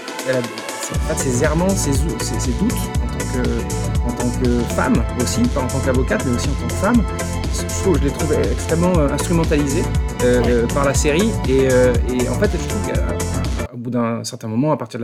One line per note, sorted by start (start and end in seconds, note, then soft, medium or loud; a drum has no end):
0.00 0.18 F3 medium
0.00 0.91 F3 medium
0.00 0.18 A3 medium
0.00 0.18 C4 medium
0.00 0.90 C4 medium
0.00 0.18 E4 medium
0.00 0.19 A4 medium
0.00 0.91 E5 medium
0.00 0.91 A5 medium
0.00 riser medium
0.08 0.15 E3 loud
0.08 snare medium
0.08 high conga medium
0.08 shaker soft
0.19 0.23 C3 medium
0.19 0.43 F3 medium
0.19 0.43 A3 medium
0.19 0.43 C4 medium
0.19 0.45 E4 medium
0.19 0.43 E4 medium
0.19 0.45 F4 medium
0.19 0.44 A4 medium
0.19 0.45 B4 loud
0.19 snare loud
0.19 open hi-hat loud
0.19 shaker medium
0.33 0.40 E3 loud
0.33 snare medium
0.33 closed hi-hat medium
0.33 shaker soft
0.44 0.48 C3 medium
0.44 0.68 F3 medium
0.44 0.68 C4 medium
0.44 0.68 E4 medium
0.44 0.69 A4 medium
0.44 kick loud
0.44 snare loud
0.44 closed hi-hat medium
0.44 shaker soft
0.58 0.65 E3 loud
0.58 snare medium
0.69 0.73 C3 medium
0.69 0.93 F3 medium
0.69 0.93 A3 medium
0.69 0.93 C4 medium
0.69 0.93 E4 medium
0.69 0.93 A4 medium
0.69 muted clean electric guitar stroke soft
0.69 snare loud
0.69 open hi-hat loud
0.69 high conga medium
0.69 shaker medium
0.83 0.90 E3 loud
0.83 snare loud
0.83 closed hi-hat soft
0.83 shaker soft
0.94 1.16 D2 loud
0.94 0.98 B2 medium
0.94 2.17 F#3 medium
0.94 2.17 A3 medium
0.94 2.17 B3 medium
0.94 2.17 D4 medium
0.94 4.66 D4 medium
0.94 13.66 A4 medium
0.94 2.18 A4 medium
0.94 4.66 F#5 medium
0.94 4.66 B5 medium
0.94 kick loud
0.94 closed hi-hat medium
0.94 crash loud
0.94 shaker soft
1.08 1.15 D3 loud
1.08 closed hi-hat soft
1.19 1.32 A1 medium
1.19 1.28 F#3 medium
1.19 1.34 D4 loud
1.19 1.34 F#4 loud
1.19 1.34 A4 loud
1.19 1.34 B4 loud
1.19 open hi-hat loud
1.19 shaker medium
1.33 1.43 A1 loud
1.33 1.38 B2 medium
1.33 closed hi-hat medium
1.33 low conga medium
1.33 shaker soft
1.44 1.66 D2 loud
1.44 1.50 D3 medium
1.44 muted clean electric guitar stroke soft
1.44 kick loud
1.44 snare loud
1.44 closed hi-hat medium
1.44 high conga medium
1.44 shaker soft
1.59 1.63 F#3 loud
1.59 1.89 D4 medium
1.59 1.89 F#4 medium
1.59 1.89 A4 medium
1.59 1.89 B4 medium
1.59 closed hi-hat soft
1.59 shaker soft
1.69 1.81 A1 medium
1.69 1.75 B2 medium
1.69 open hi-hat loud
1.69 shaker medium
1.83 1.93 A1 loud
1.83 1.88 D3 loud
1.83 closed hi-hat medium
1.83 low conga medium
1.83 shaker soft
1.95 2.06 D2 medium
1.95 1.98 F#3 medium
1.95 kick loud
1.95 closed hi-hat medium
1.95 shaker soft
2.09 2.15 B2 loud
2.09 closed hi-hat soft
2.09 high conga medium
2.09 shaker soft
2.19 2.31 A1 medium
2.19 2.28 D3 medium
2.19 2.92 F#3 medium
2.19 2.92 A3 medium
2.19 2.92 B3 medium
2.19 2.92 D4 medium
2.19 2.45 D4 loud
2.19 2.45 F#4 medium
2.19 2.45 A4 loud
2.19 2.93 A4 medium
2.19 2.45 B4 loud
2.19 open hi-hat loud
2.19 shaker medium
2.34 2.43 A1 medium
2.34 2.38 F#3 medium
2.34 closed hi-hat medium
2.34 shaker soft
2.44 2.66 D2 medium
2.44 2.50 B2 medium
2.44 kick loud
2.44 snare loud
2.44 closed hi-hat medium
2.44 shaker soft
2.59 2.63 D3 loud
2.59 closed hi-hat soft
2.70 2.81 A1 medium
2.70 2.73 F#3 loud
2.70 finger snap medium
2.70 muted clean electric guitar stroke medium
2.70 open hi-hat loud
2.70 high conga medium
2.70 shaker medium
2.84 2.88 B2 loud
2.84 muted clean electric guitar stroke soft
2.84 closed hi-hat medium
2.84 shaker soft
2.94 3.16 D2 loud
2.94 2.98 B2 medium
2.94 4.67 F#3 medium
2.94 4.67 A3 medium
2.94 4.67 B3 medium
2.94 4.67 D4 medium
2.94 4.68 A4 medium
2.94 kick loud
2.94 closed hi-hat medium
2.94 shaker soft
3.09 3.15 D3 loud
3.09 closed hi-hat soft
3.20 3.31 A1 medium
3.20 3.28 F#3 medium
3.20 3.34 D4 loud
3.20 3.34 F#4 medium
3.20 3.34 A4 loud
3.20 3.34 B4 loud
3.20 open hi-hat loud
3.20 shaker medium
3.34 3.43 A1 loud
3.34 3.38 B2 medium
3.34 closed hi-hat medium
3.34 shaker soft
3.44 3.66 D2 loud
3.44 3.51 D3 medium
3.44 kick loud
3.44 snare loud
3.44 closed hi-hat medium
3.44 high conga medium
3.44 shaker soft
3.59 3.63 F#3 loud
3.59 3.89 D4 medium
3.59 3.89 F#4 medium
3.59 3.89 A4 medium
3.59 3.89 B4 medium
3.59 closed hi-hat soft
3.59 shaker soft
3.70 3.81 A1 medium
3.70 3.75 B2 medium
3.70 open hi-hat loud
3.70 shaker medium
3.84 3.93 A1 medium
3.84 3.88 D3 loud
3.84 closed hi-hat medium
3.84 low conga medium
3.84 shaker soft
3.95 4.06 D2 medium
3.95 3.98 F#3 medium
3.95 kick loud
3.95 closed hi-hat medium
3.95 shaker soft
4.09 4.15 B2 loud
4.09 closed hi-hat soft
4.09 high conga medium
4.09 shaker soft
4.20 4.31 A1 medium
4.20 4.28 D3 medium
4.20 4.45 D4 medium
4.20 4.45 F#4 medium
4.20 4.45 A4 loud
4.20 4.45 B4 loud
4.20 4.43 A5 medium
4.20 open hi-hat loud
4.20 shaker medium
4.34 4.43 A1 loud
4.34 4.38 F#3 medium
4.34 closed hi-hat medium
4.34 shaker soft
4.45 4.66 D2 medium
4.45 4.50 B2 medium
4.45 4.68 F#5 medium
4.45 kick loud
4.45 snare loud
4.45 closed hi-hat medium
4.45 shaker soft
4.59 4.63 D3 loud
4.59 snare soft
4.59 closed hi-hat soft
4.69 4.81 F1 medium
4.69 4.92 F3 medium
4.69 4.73 F3 loud
4.69 4.92 A3 medium
4.69 4.92 C4 medium
4.69 5.11 E4 medium
4.69 4.92 E4 medium
4.69 5.11 F4 medium
4.69 4.92 A4 loud
4.69 5.11 A4 medium
4.69 5.11 C5 loud
4.69 4.93 E5 medium
4.69 8.91 E5 medium
4.69 8.91 C6 medium
4.69 finger snap medium
4.69 open hi-hat loud
4.69 high conga medium
4.69 shaker medium
4.84 4.88 C3 loud
4.84 closed hi-hat medium
4.84 shaker soft
4.94 5.16 F2 loud
4.94 4.98 C3 medium
4.94 6.17 F3 medium
4.94 6.17 A3 medium
4.94 6.17 C4 medium
4.94 6.18 A4 medium
4.94 kick loud
4.94 closed hi-hat soft
4.94 shaker soft
5.09 5.15 E3 loud
5.09 closed hi-hat soft
5.20 5.31 F1 medium
5.20 5.28 F3 medium
5.20 5.34 E4 loud
5.20 5.34 F4 medium
5.20 5.34 A4 loud
5.20 5.34 C5 loud
5.20 open hi-hat loud
5.20 shaker medium
5.34 5.43 F1 loud
5.34 5.38 C3 medium
5.34 closed hi-hat medium
5.34 low conga medium
5.34 shaker soft
5.44 5.66 F2 loud
5.44 5.50 E3 medium
5.44 kick loud
5.44 snare loud
5.44 closed hi-hat medium
5.44 high conga medium
5.44 shaker soft
5.58 5.63 F3 loud
5.58 5.89 E4 medium
5.58 5.89 F4 medium
5.58 5.89 A4 medium
5.58 5.89 C5 loud
5.58 closed hi-hat soft
5.58 shaker soft
5.69 5.81 F1 medium
5.69 5.75 C3 medium
5.69 open hi-hat loud
5.69 shaker medium
5.83 5.93 F1 loud
5.83 5.88 E3 loud
5.83 closed hi-hat medium
5.83 low conga medium
5.83 shaker soft
5.94 6.06 F2 medium
5.94 5.98 F3 medium
5.94 kick loud
5.94 closed hi-hat medium
5.94 shaker soft
6.09 6.16 C3 loud
6.09 closed hi-hat soft
6.09 high conga medium
6.09 shaker soft
6.19 6.31 F1 medium
6.19 6.28 E3 medium
6.19 6.92 F3 medium
6.19 6.92 A3 medium
6.19 6.92 C4 medium
6.19 6.45 E4 loud
6.19 6.45 F4 medium
6.19 6.45 A4 loud
6.19 6.93 A4 medium
6.19 6.45 C5 loud
6.19 6.92 E5 medium
6.19 open hi-hat loud
6.19 shaker medium
6.33 6.43 F1 loud
6.33 6.38 F3 medium
6.33 closed hi-hat medium
6.33 shaker soft
6.44 6.66 F2 medium
6.44 6.50 C3 medium
6.44 kick loud
6.44 snare loud
6.44 closed hi-hat medium
6.44 shaker soft
6.59 6.63 E3 loud
6.59 closed hi-hat soft
6.70 6.81 F1 medium
6.70 6.73 F3 loud
6.70 finger snap medium
6.70 muted clean electric guitar stroke medium
6.70 open hi-hat loud
6.70 high conga loud
6.70 shaker medium
6.84 6.88 C3 loud
6.84 muted clean electric guitar stroke soft
6.84 closed hi-hat soft
6.84 shaker soft
6.94 7.16 F2 loud
6.94 6.98 C3 medium
6.94 8.67 F3 medium
6.94 8.67 A3 medium
6.94 8.67 C4 medium
6.94 8.68 A4 medium
6.94 8.67 E5 medium
6.94 kick loud
6.94 closed hi-hat soft
6.94 shaker soft
7.08 7.16 E3 loud
7.08 closed hi-hat soft
7.19 7.31 F1 medium
7.19 7.28 F3 medium
7.19 7.34 E4 loud
7.19 7.34 F4 medium
7.19 7.34 A4 loud
7.19 7.34 C5 loud
7.19 open hi-hat loud
7.19 shaker medium
7.33 7.42 F1 loud
7.33 7.38 C3 medium
7.33 closed hi-hat soft
7.33 shaker soft
7.44 7.66 F2 loud
7.44 7.51 E3 medium
7.44 muted clean electric guitar stroke soft
7.44 kick loud
7.44 snare loud
7.44 closed hi-hat medium
7.44 high conga loud
7.44 shaker soft
7.58 7.63 F3 loud
7.58 7.89 E4 medium
7.58 7.89 F4 medium
7.58 7.89 A4 medium
7.58 7.89 C5 medium
7.58 closed hi-hat soft
7.58 shaker soft
7.69 7.81 F1 medium
7.69 7.75 C3 medium
7.69 open hi-hat loud
7.69 shaker medium
7.83 7.93 F1 loud
7.83 7.88 E3 loud
7.83 closed hi-hat soft
7.83 low conga medium
7.83 shaker soft
7.94 8.06 F2 medium
7.94 7.98 F3 medium
7.94 kick loud
7.94 closed hi-hat medium
7.94 shaker soft
8.08 8.15 C3 loud
8.08 closed hi-hat soft
8.08 high conga medium
8.08 shaker soft
8.19 8.31 F1 medium
8.19 8.45 E4 loud
8.19 8.26 F4 loud
8.19 8.45 F4 medium
8.19 8.45 A4 medium
8.19 8.45 C5 loud
8.19 open hi-hat loud
8.19 shaker medium
8.33 8.43 F1 medium
8.33 8.38 F3 loud
8.33 closed hi-hat medium
8.33 shaker soft
8.44 8.66 F2 medium
8.44 8.53 C4 medium
8.44 kick loud
8.44 snare loud
8.44 closed hi-hat soft
8.44 shaker soft
8.58 8.63 F3 loud
8.58 snare soft
8.58 closed hi-hat soft
8.69 8.81 F1 medium
8.69 8.73 C3 loud
8.69 8.92 F3 medium
8.69 8.92 A3 medium
8.69 8.92 C4 medium
8.69 8.92 E4 medium
8.69 8.92 A4 medium
8.69 finger snap medium
8.69 muted clean electric guitar stroke medium
8.69 open hi-hat loud
8.69 high conga medium
8.69 shaker medium
8.83 8.88 E4 loud
8.83 muted clean electric guitar stroke soft
8.83 closed hi-hat soft
8.83 shaker soft
8.94 9.16 D2 loud
8.94 8.98 B2 medium
8.94 10.16 F#3 medium
8.94 10.17 A3 medium
8.94 10.17 B3 medium
8.94 12.66 D4 medium
8.94 10.17 D4 medium
8.94 10.18 A4 medium
8.94 12.66 F#5 medium
8.94 12.66 B5 medium
8.94 kick loud
8.94 closed hi-hat soft
8.94 shaker soft
9.08 9.15 D3 loud
9.08 closed hi-hat soft
9.19 9.31 A1 medium
9.19 9.28 F#3 medium
9.19 9.34 D4 loud
9.19 9.34 F#4 loud
9.19 9.34 A4 loud
9.19 9.34 B4 loud
9.19 open hi-hat loud
9.19 shaker medium
9.33 9.43 A1 loud
9.33 9.38 B2 medium
9.33 closed hi-hat soft
9.33 low conga medium
9.33 shaker soft
9.44 9.66 D2 loud
9.44 9.50 D3 medium
9.44 muted clean electric guitar stroke soft
9.44 kick loud
9.44 snare loud
9.44 closed hi-hat soft
9.44 high conga medium
9.44 shaker soft
9.58 9.63 F#3 loud
9.58 9.89 D4 medium
9.58 9.89 F#4 medium
9.58 9.90 A4 medium
9.58 9.89 B4 loud
9.58 closed hi-hat soft
9.58 shaker soft
9.70 9.81 A1 medium
9.70 9.76 B2 medium
9.70 open hi-hat loud
9.70 shaker medium
9.84 9.93 A1 medium
9.84 9.88 D3 loud
9.84 closed hi-hat soft
9.84 low conga medium
9.84 shaker soft
9.95 10.06 D2 medium
9.95 9.98 F#3 medium
9.95 kick loud
9.95 closed hi-hat medium
9.95 shaker soft
10.09 10.15 B2 loud
10.09 closed hi-hat soft
10.09 high conga medium
10.09 shaker soft
10.18 10.31 A1 medium
10.18 10.28 D3 medium
10.18 10.91 F#3 medium
10.18 10.92 A3 medium
10.18 10.92 B3 medium
10.18 10.92 D4 medium
10.18 10.45 D4 loud
10.18 10.45 F#4 medium
10.18 10.45 A4 medium
10.18 10.92 A4 medium
10.18 10.45 B4 loud
10.18 open hi-hat loud
10.18 shaker medium
10.33 10.43 A1 loud
10.33 10.38 F#3 medium
10.33 closed hi-hat medium
10.33 shaker soft
10.44 10.66 D2 medium
10.44 10.50 B2 medium
10.44 kick loud
10.44 snare loud
10.44 closed hi-hat soft
10.44 shaker soft
10.58 10.63 D3 loud
10.58 closed hi-hat soft
10.69 10.81 A1 medium
10.69 10.73 F#3 loud
10.69 finger snap medium
10.69 muted clean electric guitar stroke medium
10.69 open hi-hat loud
10.69 high conga medium
10.69 shaker medium
10.83 10.88 B2 loud
10.83 muted clean electric guitar stroke soft
10.83 closed hi-hat medium
10.83 shaker soft
10.94 11.16 D2 loud
10.94 10.98 B2 medium
10.94 12.67 B3 medium
10.94 12.67 D4 medium
10.94 12.68 A4 medium
10.94 kick loud
10.94 closed hi-hat medium
10.94 shaker soft
11.08 11.15 D3 loud
11.08 closed hi-hat soft
11.19 11.31 A1 medium
11.19 11.28 F#3 medium
11.19 11.34 D4 loud
11.19 11.34 F#4 medium
11.19 11.34 A4 loud
11.19 11.34 C#5 loud
11.19 open hi-hat loud
11.19 shaker medium
11.34 11.43 A1 loud
11.34 11.38 B2 medium
11.34 closed hi-hat medium
11.34 shaker soft
11.44 11.66 D2 loud
11.44 11.50 D3 medium
11.44 kick loud
11.44 snare loud
11.44 closed hi-hat medium
11.44 high conga loud
11.44 shaker soft
11.59 11.63 F#3 loud
11.59 11.89 D4 medium
11.59 11.90 F#4 medium
11.59 11.90 A4 medium
11.59 11.90 D5 medium
11.59 closed hi-hat soft
11.59 shaker soft
11.70 11.81 A1 medium
11.70 11.76 B2 medium
11.70 open hi-hat loud
11.70 shaker medium
11.83 11.93 A1 loud
11.83 11.88 D3 loud
11.83 closed hi-hat medium
11.83 low conga medium
11.83 shaker soft
11.94 12.06 D2 medium
11.94 11.98 F#3 medium
11.94 kick loud
11.94 closed hi-hat medium
11.94 shaker soft
12.09 12.16 B2 loud
12.09 closed hi-hat soft
12.09 high conga medium
12.09 shaker soft
12.19 12.31 A1 medium
12.19 12.28 D3 medium
12.19 12.45 D4 loud
12.19 12.45 F#4 loud
12.19 12.45 A4 loud
12.19 12.44 D5 loud
12.19 open hi-hat loud
12.19 shaker medium
12.34 12.43 A1 loud
12.34 12.38 F#3 medium
12.34 closed hi-hat medium
12.34 shaker soft
12.44 12.66 D2 medium
12.44 12.51 B2 medium
12.44 12.69 F5 medium
12.44 kick loud
12.44 snare loud
12.44 closed hi-hat medium
12.44 shaker soft
12.58 12.63 D3 loud
12.58 snare soft
12.58 closed hi-hat soft
12.69 12.81 F1 medium
12.69 12.92 F3 medium
12.69 12.73 F3 loud
12.69 12.92 A3 medium
12.69 12.92 C4 medium
12.69 13.11 E4 medium
12.69 12.92 E4 medium
12.69 13.11 F4 medium
12.69 13.11 A4 medium
12.69 12.92 A4 loud
12.69 13.11 C5 loud
12.69 13.66 E5 medium
12.69 finger snap medium
12.69 open hi-hat loud
12.69 high conga medium
12.69 shaker medium
12.84 12.88 C3 loud
12.84 closed hi-hat medium
12.84 shaker soft
12.94 13.16 F2 loud
12.94 12.98 C3 medium
12.94 13.66 F3 medium
12.94 13.66 A3 medium
12.94 13.66 C4 medium
12.94 13.66 A4 medium
12.94 kick loud
12.94 closed hi-hat medium
12.94 shaker soft
13.09 13.15 E3 loud
13.09 closed hi-hat soft
13.19 13.31 F1 medium
13.19 13.28 F3 medium
13.19 13.34 E4 loud
13.19 13.34 F4 medium
13.19 13.34 A4 medium
13.19 13.34 B4 loud
13.19 open hi-hat loud
13.19 shaker medium
13.33 13.43 F1 loud
13.33 13.38 C3 medium
13.33 closed hi-hat medium
13.33 low conga medium
13.33 shaker soft
13.44 13.66 F2 loud
13.44 13.50 E3 medium
13.44 muted clean electric guitar stroke soft
13.44 kick loud
13.44 snare loud
13.44 closed hi-hat medium
13.44 high conga loud
13.44 shaker soft
13.58 13.63 F3 loud
13.58 13.66 E4 medium
13.58 13.66 F4 medium
13.58 13.66 A4 medium
13.58 13.66 D5 medium
13.58 closed hi-hat soft
13.58 shaker soft